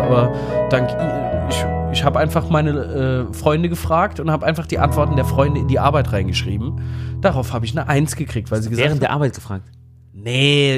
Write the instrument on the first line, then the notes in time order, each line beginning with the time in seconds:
harp
Already playing: B1 G#3 A3 C#4 D#4 B4 D#5
0.00 G#4 C#5
0.04 A4
0.49 B4 D#5
0.74 D#5 F#5
0.99 C#5 E5
1.23 D#5 F#5
1.32 E2
1.36 G#3
1.40 E4 G#4
1.49 B4 E5
4.75 E2
4.79 B2
4.85 G#3
4.89 B3
4.93 E4
4.98 G#4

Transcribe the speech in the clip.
aber dank ich, ich habe einfach meine äh, Freunde gefragt und habe einfach die Antworten der Freunde in die Arbeit reingeschrieben. Darauf habe ich eine Eins gekriegt, weil sie gesagt während der Arbeit gefragt. Nee,